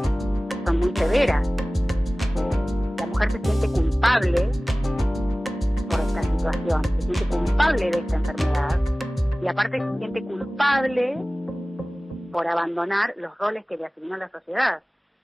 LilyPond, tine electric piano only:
\new Staff \with { instrumentName = "Tine electric piano" } { \time 4/4 \key g \minor \tempo 4 = 97 <g d' f' bes'>4 r8 <g d' f' bes'>8 <f c' ees' a'>4. r16 <f c' ees' a'>16 | <g d' f' bes'>4 r8 <c c' d' g'>4. r8. <c c' d' g'>16 | <g d' f' bes'>4 r8 <g d' f' bes'>8 <f c' ees' a'>4. r16 <f c' ees' a'>16 | <g d' f' bes'>4 r8 <c c' g' d''>4. r8. <c c' g' d''>16 |
<g d' f' bes'>2 <f c' ees' a'>2 | }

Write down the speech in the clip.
que son muy severas. Eh, la mujer se siente culpable por esta situación, se siente culpable de esta enfermedad y aparte se siente culpable por abandonar los roles que le asignó la sociedad.